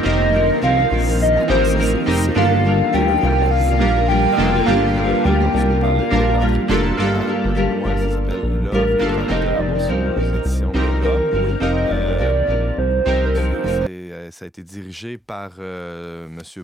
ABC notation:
X:1
M:4/4
L:1/16
Q:"Swing 16ths" 1/4=104
K:Fmix
V:1 name="Soft synth lead"
e4 f4 e2 c4 z2 | f4 g4 f4 g4 | f4 g4 f6 z2 | z12 B4 |
e2 d2 c2 B4 z2 B4 | e2 d2 d4 c3 B c4 |]
V:2 name="Synth keys"
[CEGB]6 z4 [CEGB]3 z [CEGB]2 | [B,DFA]6 z4 [B,DFB]3 z [B,DFA]2 | [B,DFG]6 z4 [B,DFB]3 z [B,DFA]2 | [B,DFA]6 z8 [B,DFA]2 |
[CEGB]6 z4 [CEGB]4 z2 | [CEGB]6 z4 [CEGB]4 z2 |]
V:3 name="Nylon-string guitar"
[F,CEB]2 [F,CEB]2 [F,CEB] [CEB] [F,CEB] [CEB]2 [CEB] [F,CEB] [CEB] [F,CEB]2 [F,CEB]2 | [G,DFB]2 [G,DFB]2 [G,DFB] [DFB] [G,DFB] [DFB]2 [DFB] [G,DFB] [DFB] [G,DFB]2 [G,DFB] [DFB] | [G,DFB]2 [G,DFB]2 [G,DFB] [DFB] [G,DFB] [DFB]2 [DFB] [G,DFB] [DFB] [G,DFB]2 [G,DFB]2 | [G,DFB]2 [G,DFB]2 [G,DFB]2 [G,DFB] [DFB]2 [DFB]3 [G,DFB]2 [G,DFB] [DFB] |
[F,CEB]3 [CEB] [F,CEB]2 [F,CEB] [CEB]3 [F,CEB] [CEB] [F,CEB]2 [F,CEB] [CEB] | [F,CEB]3 [CEB] [F,CEB]2 [F,CEB]4 [F,CEB] [CEB] [F,CEB]2 [F,CEB] [EB] |]
V:4 name="Ambient pad"
[E,B,EF]16 | [D,G,B,F]16- | [D,G,B,F]16 | z16 |
z16 | z16 |]
V:5 name="Analog synth bass" clef=bass
F,,,4 C,,2 B,,,4 A,,,4 F,,,2 | G,,,4 D,,2 C,,4 B,,,4 F,,,2 | G,,,4 D,,2 C,,4 B,,,4 F,,,2 | G,,,2 z G,,,2 z G,,,4 B,,,2 A,,,2 G,,,2 |
F,,,2 F,,,2 C,,2 B,,,2 C,,2 C,,4 G,,,2 | F,,,2 F,,,2 C,,2 B,,,2 C,,2 C,,4 F,,,2 |]